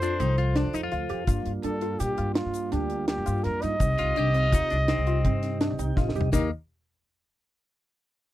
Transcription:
0.00 0.18 F2 medium
0.00 1.24 F3 medium
0.00 0.20 D4 medium
0.00 1.24 F4 medium
0.00 0.14 F4 medium
0.00 1.25 A4 medium
0.00 0.93 C5 loud
0.00 1.25 C5 medium
0.00 closed hi-hat medium
0.00 shaker soft
0.20 0.62 C2 loud
0.20 0.44 C4 medium
0.20 0.38 D#4 medium
0.20 closed hi-hat medium
0.20 shaker soft
0.38 0.56 F4 medium
0.38 closed hi-hat medium
0.56 0.74 D4 medium
0.56 0.68 D4 medium
0.56 snare loud
0.56 closed hi-hat medium
0.65 0.73 F2 medium
0.73 0.91 F2 medium
0.73 0.86 D#4 medium
0.73 0.83 D#4 medium
0.73 closed hi-hat medium
0.73 shaker soft
0.83 1.51 F4 medium
0.92 1.09 D2 loud
0.92 1.04 F4 medium
0.92 closed hi-hat medium
1.09 1.27 F2 medium
1.09 1.22 G4 medium
1.09 closed hi-hat medium
1.27 1.45 G2 loud
1.27 3.76 G3 medium
1.27 3.77 A#3 medium
1.27 3.77 D4 medium
1.27 1.52 F4 medium
1.27 3.77 F4 medium
1.27 kick loud
1.27 closed hi-hat medium
1.27 shaker medium
1.46 1.63 G2 medium
1.46 closed hi-hat medium
1.63 1.98 G2 medium
1.63 1.76 D4 medium
1.63 2.01 A4 medium
1.63 closed hi-hat medium
1.63 shaker soft
1.81 1.94 F4 medium
1.81 closed hi-hat medium
2.00 2.09 A#2 medium
2.00 2.34 G4 medium
2.00 2.12 G4 medium
2.00 snare soft
2.00 closed hi-hat medium
2.00 shaker medium
2.18 2.44 G2 medium
2.18 2.43 F4 medium
2.18 closed hi-hat medium
2.35 2.74 F4 medium
2.35 snare loud
2.35 closed hi-hat medium
2.46 2.71 G2 medium
2.54 closed hi-hat medium
2.54 shaker soft
2.72 3.15 D2 loud
2.72 2.97 D4 medium
2.72 3.07 G4 medium
2.72 snare soft
2.72 closed hi-hat medium
2.72 shaker soft
2.90 closed hi-hat medium
3.08 3.45 G4 medium
3.08 snare loud
3.08 closed hi-hat medium
3.18 3.26 G2 medium
3.26 3.44 G2 medium
3.26 3.51 F4 medium
3.26 closed hi-hat medium
3.26 shaker soft
3.44 3.62 F2 loud
3.44 3.63 A#4 loud
3.44 snare soft
3.44 closed hi-hat medium
3.62 3.80 G2 medium
3.62 3.87 D#4 medium
3.62 5.97 D#5 loud
3.62 snare soft
3.62 closed hi-hat medium
3.62 shaker soft
3.80 3.98 C2 loud
3.80 6.29 C3 medium
3.80 6.29 C4 medium
3.80 6.29 D#4 medium
3.80 6.30 G4 medium
3.80 kick loud
3.80 closed hi-hat medium
3.80 shaker medium
3.98 4.16 C2 medium
3.98 4.17 F4 loud
3.98 snare soft
3.98 closed hi-hat medium
4.16 4.51 C2 medium
4.16 4.29 D4 medium
4.16 4.36 G4 loud
4.16 closed hi-hat medium
4.34 4.47 C4 medium
4.34 4.54 F4 medium
4.34 closed hi-hat medium
4.52 4.61 D#2 medium
4.52 4.71 D#4 medium
4.52 4.77 F4 medium
4.52 kick loud
4.52 closed hi-hat medium
4.52 shaker medium
4.70 4.97 C2 medium
4.70 4.76 D4 medium
4.70 closed hi-hat medium
4.70 shaker soft
4.88 5.57 C4 medium
4.88 5.01 D#4 medium
4.88 snare loud
4.88 closed hi-hat medium
4.88 shaker soft
4.98 5.24 C2 medium
5.07 5.19 F4 medium
5.07 closed hi-hat medium
5.25 5.67 G2 loud
5.25 5.50 C4 medium
5.25 kick loud
5.25 closed hi-hat medium
5.43 snare soft
5.43 closed hi-hat medium
5.61 5.73 D4 medium
5.61 snare loud
5.61 closed hi-hat medium
5.70 5.79 C2 medium
5.79 5.96 C2 medium
5.79 5.92 D#4 medium
5.79 5.96 G5 medium
5.79 closed hi-hat medium
5.79 shaker soft
5.96 6.14 A1 loud
5.96 6.10 F4 medium
5.96 6.30 D#5 medium
5.96 kick loud
5.96 snare medium
5.96 shaker soft
6.09 snare medium
6.15 6.32 C2 medium
6.15 6.28 G4 medium
6.15 shaker soft
6.21 floor tom loud
6.32 6.50 D#2 medium
6.32 6.50 D#3 medium
6.32 6.50 A#3 medium
6.32 6.50 D#4 medium
6.32 6.50 G4 medium
6.32 6.50 A#4 medium
6.32 6.51 D#5 medium
6.32 kick loud
6.32 snare medium
6.32 crash medium
6.32 shaker medium

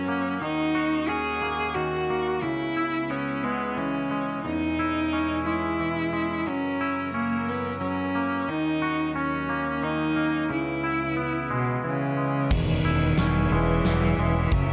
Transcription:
0.00 0.39 F#2 soft
0.00 0.37 E3 soft
0.00 0.41 F#3 soft
0.00 0.41 C#4 medium
0.00 0.45 C#4 soft
0.00 0.41 E4 soft
0.00 2.39 F#4 medium
0.00 0.39 A#4 soft
0.08 0.41 A#3 soft
0.41 2.41 D#2 soft
0.41 2.41 D#3 soft
0.41 1.75 D#3 soft
0.41 2.41 C#4 soft
0.41 1.09 D#4 medium
0.75 2.43 F#4 soft
1.08 3.10 C#4 soft
1.08 1.76 G#4 medium
1.42 2.09 A#3 soft
1.75 2.43 D#3 soft
1.75 2.44 F#4 medium
2.10 2.43 A#3 soft
2.42 4.43 C#2 soft
2.42 4.11 C#3 soft
2.42 4.43 C#3 soft
2.42 4.43 B3 soft
2.42 3.11 E4 medium
2.42 4.43 E4 medium
2.77 4.79 E4 soft
3.10 4.45 B3 soft
3.10 3.46 C#4 medium
3.44 4.10 G#3 soft
3.44 3.79 B3 medium
3.77 5.80 E3 soft
3.77 4.45 C#4 medium
4.11 4.45 G#3 soft
4.43 6.44 E2 soft
4.43 6.13 E2 soft
4.43 6.44 B2 soft
4.43 6.44 G#3 soft
4.43 6.44 C#4 medium
4.43 5.42 D#4 medium
4.79 6.47 E4 soft
5.13 7.14 C#4 soft
5.46 6.12 G#3 soft
5.46 6.49 E4 medium
5.80 6.47 E3 soft
6.13 6.47 G#3 soft
6.45 8.46 F#2 medium
6.45 8.46 C#3 soft
6.45 8.46 E3 soft
6.45 7.80 F#3 soft
6.45 7.14 C#4 medium
6.45 8.46 A#4 medium
6.81 8.49 E4 soft
7.14 7.50 A#3 medium
7.14 8.51 C#4 soft
7.48 7.81 B3 soft
7.81 8.48 F#3 soft
7.81 8.50 C#4 medium
8.15 8.49 A#3 soft
8.48 10.48 D#2 medium
8.48 10.48 D#3 medium
8.48 9.82 D#3 soft
8.48 10.48 F#3 soft
8.48 10.48 C#4 medium
8.48 9.16 D#4 medium
8.82 10.50 F#4 medium
9.15 11.16 C#4 soft
9.15 9.85 C#4 medium
9.49 10.15 A#3 soft
9.83 10.50 D#3 soft
9.83 10.50 D#4 medium
10.16 10.50 A#3 soft
10.49 12.49 C#2 medium
10.49 12.49 C#3 soft
10.49 12.18 C#3 soft
10.49 12.50 E3 soft
10.49 12.49 B3 medium
10.49 11.48 E4 medium
10.84 12.52 E4 soft
11.17 12.51 B3 soft
11.50 11.83 B2 medium
11.50 12.16 G#3 soft
11.84 12.55 C#3 medium
11.84 12.51 E3 soft
12.17 12.51 G#3 soft
12.50 12.81 E1 medium
12.50 14.19 E2 medium
12.50 14.72 C#4 medium
12.50 14.51 G#4 medium
12.50 14.51 B4 medium
12.50 14.72 E5 medium
12.50 kick loud
12.50 crash medium
12.54 13.55 D#3 medium
12.84 13.15 E1 medium
12.84 14.53 E4 medium
13.18 13.48 E1 medium
13.18 14.72 C#4 medium
13.18 snare medium
13.18 ride medium
13.51 13.82 E1 medium
13.51 14.55 E3 medium
13.51 14.18 G#3 medium
13.85 14.15 E1 medium
13.85 14.52 E3 medium
13.85 snare medium
13.85 ride medium
14.18 14.49 E1 medium
14.18 14.53 G#3 medium
14.52 14.72 F#1 medium
14.52 14.72 C#3 medium
14.52 14.72 F#3 medium
14.52 14.72 F#4 medium
14.52 14.72 A#4 medium
14.52 kick loud
14.52 ride medium

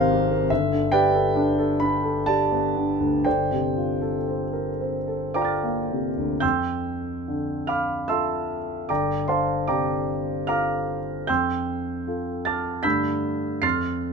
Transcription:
0.00 0.48 G#1 medium
0.00 0.23 C3 soft
0.00 0.30 A#4 medium
0.00 0.47 C5 medium
0.00 0.50 F5 medium
0.11 0.43 G4 soft
0.31 0.51 A#4 medium
0.50 3.22 G1 medium
0.50 0.91 E5 medium
0.72 1.05 D3 soft
0.92 1.27 G4 medium
0.92 1.77 B4 medium
0.92 1.77 D5 medium
0.92 1.80 G5 medium
1.14 1.49 A4 medium
1.36 1.71 D4 medium
1.59 1.95 A4 medium
1.80 2.18 D4 soft
1.80 2.27 B5 medium
2.04 2.41 A4 soft
2.26 2.65 G4 soft
2.26 3.21 D5 medium
2.26 3.25 A5 medium
2.52 2.90 B3 soft
2.76 3.15 D3 soft
3.00 3.25 D2 soft
3.25 6.39 G1 soft
3.25 5.34 C5 medium
3.25 5.34 D5 soft
3.25 5.34 G5 medium
3.52 3.92 C3 soft
3.77 4.17 F4 soft
4.01 4.43 A4 soft
4.28 4.70 C4 soft
4.53 4.97 A#4 soft
4.81 5.25 C4 soft
5.08 5.51 A4 soft
5.34 5.80 F4 soft
5.34 6.39 C5 soft
5.34 6.38 D5 soft
5.34 6.38 G5 soft
5.34 6.42 D6 medium
5.38 6.40 A#5 soft
5.38 6.42 F6 soft
5.45 6.43 A6 soft
5.63 6.08 A#3 soft
5.92 6.33 C3 soft
6.18 6.42 D2 soft
6.40 8.85 F2 soft
6.40 7.64 G5 medium
6.40 7.64 C6 soft
6.40 7.64 E6 medium
6.40 7.67 G6 medium
7.28 8.58 D3 soft
7.67 8.06 F5 soft
7.67 8.06 B5 soft
7.67 8.06 D6 soft
7.67 8.08 F6 medium
8.08 8.86 F4 soft
8.08 8.86 A4 soft
8.08 8.86 E5 soft
8.08 8.86 A5 medium
8.08 8.86 C6 soft
8.08 8.89 E6 medium
8.89 11.24 G1 soft
8.89 9.26 D5 soft
8.89 9.26 G5 soft
8.89 9.26 A#5 soft
8.89 9.29 D6 medium
9.28 9.66 C5 soft
9.28 9.66 F5 soft
9.28 9.65 A5 soft
9.28 9.68 C6 medium
9.67 10.96 C3 soft
9.67 10.44 D5 soft
9.67 10.44 G5 soft
9.67 10.44 A#5 soft
9.67 10.47 D6 medium
10.47 11.24 F4 soft
10.47 11.24 A4 soft
10.47 11.24 F5 soft
10.47 11.24 A#5 medium
10.47 11.24 D6 medium
10.47 11.28 F6 medium
11.27 12.81 F2 soft
11.27 12.42 G5 medium
11.27 12.43 C6 medium
11.27 12.42 E6 medium
11.27 12.46 G6 medium
12.07 12.81 F4 soft
12.07 12.81 A4 soft
12.45 12.82 A5 medium
12.45 12.82 D6 soft
12.45 12.82 F6 soft
12.45 12.84 A6 medium
12.83 13.61 G2 soft
12.83 13.59 D3 soft
12.83 13.59 A3 soft
12.83 13.60 D4 soft
12.83 12.85 A4 soft
12.83 13.60 A4 soft
12.83 13.59 B5 medium
12.83 13.59 E6 medium
12.83 13.59 G6 medium
12.83 13.63 B6 medium
13.62 14.13 F2 soft
13.62 14.13 C6 medium
13.62 14.13 F6 medium
13.62 14.13 A6 medium
13.62 14.13 C7 medium

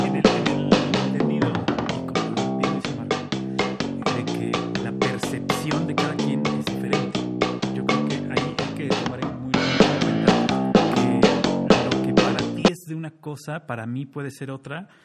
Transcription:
0.00 0.21 C2 loud
0.24 0.42 A#1 medium
0.24 snare loud
0.24 closed hi-hat medium
0.46 0.94 G1 medium
0.46 kick loud
0.46 closed hi-hat medium
0.72 kick medium
0.72 snare loud
0.72 closed hi-hat medium
0.94 1.16 C2 medium
0.94 kick loud
0.94 snare medium
1.20 1.38 D2 medium
1.20 high tom medium
1.41 1.64 A#1 medium
1.41 mid tom medium
1.55 mid tom medium
1.68 1.86 E1 medium
1.68 floor tom loud
1.79 floor tom medium
1.89 2.11 F1 medium
1.89 kick medium
1.89 closed hi-hat medium
2.15 2.33 A1 medium
2.15 cross-stick medium
2.15 closed hi-hat medium
2.36 2.77 C2 medium
2.36 closed hi-hat medium
2.63 kick medium
2.63 cross-stick medium
2.63 closed hi-hat medium
2.84 3.25 G1 medium
2.84 kick medium
2.84 closed hi-hat medium
3.11 cross-stick medium
3.11 closed hi-hat medium
3.32 3.73 C2 medium
3.32 kick medium
3.32 closed hi-hat medium
3.58 kick medium
3.58 cross-stick loud
3.58 closed hi-hat medium
3.80 4.02 F#1 medium
3.80 kick loud
3.80 closed hi-hat medium
4.05 4.24 G#1 medium
4.05 cross-stick loud
4.05 closed hi-hat medium
4.26 4.75 A#1 medium
4.26 closed hi-hat medium
4.53 kick medium
4.53 cross-stick medium
4.53 closed hi-hat medium
4.75 5.16 C2 medium
4.75 kick medium
4.75 closed hi-hat medium
5.02 cross-stick medium
5.02 closed hi-hat medium
5.23 5.64 F#1 medium
5.23 kick medium
5.23 closed hi-hat medium
5.49 kick medium
5.49 cross-stick loud
5.49 closed hi-hat medium
5.71 5.94 G1 medium
5.71 kick loud
5.71 closed hi-hat medium
5.97 6.16 A#1 medium
5.97 cross-stick medium
5.97 closed hi-hat medium
6.19 6.60 D2 medium
6.19 closed hi-hat medium
6.45 kick medium
6.45 cross-stick medium
6.45 closed hi-hat medium
6.67 7.08 C2 medium
6.67 kick loud
6.67 closed hi-hat medium
6.93 cross-stick medium
6.93 closed hi-hat medium
7.15 7.56 B1 medium
7.15 kick medium
7.15 closed hi-hat medium
7.41 kick medium
7.41 cross-stick loud
7.41 closed hi-hat medium
7.62 7.85 C2 medium
7.62 kick medium
7.62 closed hi-hat medium
7.88 8.07 D2 medium
7.88 cross-stick loud
7.88 closed hi-hat medium
8.10 8.51 G1 medium
8.10 closed hi-hat medium
8.37 kick medium
8.37 cross-stick medium
8.37 closed hi-hat medium
8.58 9.06 A1 medium
8.58 kick loud
8.58 snare soft
8.90 snare medium
9.06 9.47 E1 medium
9.06 kick medium
9.06 mid tom medium
9.22 floor tom medium
9.54 9.76 F1 loud
9.54 kick loud
9.54 crash loud
9.80 9.99 G1 medium
9.80 snare loud
9.80 closed hi-hat medium
10.01 10.24 A1 loud
10.01 kick loud
10.01 closed hi-hat medium
10.27 10.46 A#1 medium
10.27 kick loud
10.27 snare loud
10.27 closed hi-hat medium
10.49 10.71 C2 medium
10.49 kick loud
10.49 closed hi-hat medium
10.75 10.93 A1 medium
10.75 snare loud
10.75 closed hi-hat medium
10.96 11.19 C2 loud
10.96 closed hi-hat loud
11.22 11.41 F1 loud
11.22 snare loud
11.22 closed hi-hat medium
11.44 11.66 F#1 loud
11.44 kick loud
11.44 closed hi-hat loud
11.70 11.88 F1 medium
11.70 snare loud
11.70 closed hi-hat loud
11.91 12.32 C2 medium
11.91 kick loud
11.91 closed hi-hat medium
12.17 kick medium
12.17 snare loud
12.17 closed hi-hat medium
12.39 12.61 A#1 medium
12.39 kick loud
12.39 closed hi-hat medium
12.65 12.69 G#1 medium
12.65 snare loud
12.65 closed hi-hat medium

